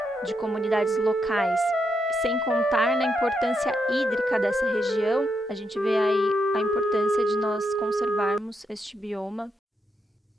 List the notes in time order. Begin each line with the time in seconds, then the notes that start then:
0.06 C#5
0.16 B4
0.28 A4
1.38 F5
1.73 E5
2.50 D5
2.86 E5
3.04 G#5
3.16 F5
3.28 G#5
3.37 F5
3.46 E5
3.57 D5
3.71 C5
4.10 B4
4.50 C5
4.73 B4
4.90 A4
5.76 G4
6.60 G#4
7.58 G#4